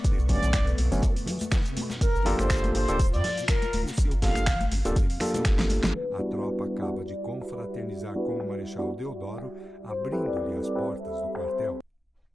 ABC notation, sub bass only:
X:1
M:4/4
L:1/16
Q:"Swing 16ths" 1/4=122
K:Em
V:1 name="Sub bass" clef=bass
z B,,,2 B,,,3 B,,, F,,, z8 | z G,,,2 G,,,3 G,,, D,,,2 G,, z4 D,,, z | z G,,,2 G,,,3 G,,, D,,, z4 G,,,3 G,,, | z16 |
z16 | z16 |]